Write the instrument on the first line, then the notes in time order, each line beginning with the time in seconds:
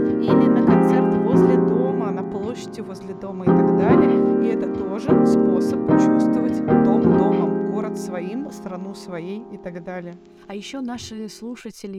felt piano
Already playing: D#3 G3 A#3 C4 G4
0.28 D#3 G3 A#3 C4 A#4
0.68 F3 G#3 C4 D#4 G4
1.33 F3 G#3 C4 D#4 F#4
1.42 G4
3.46 F3 G#3 C4 D#4 G4
3.88 D#3 G3 A#3 C4 F4
3.98 G4
5.08 D#3 G3 A#3 C4 G4
5.88 D#3 G3 A#3 C4 D#4
6.68 D#3 G3 A#3 C4 G4
7.04 F3 G#3
7.09 C4 D#4
7.14 G4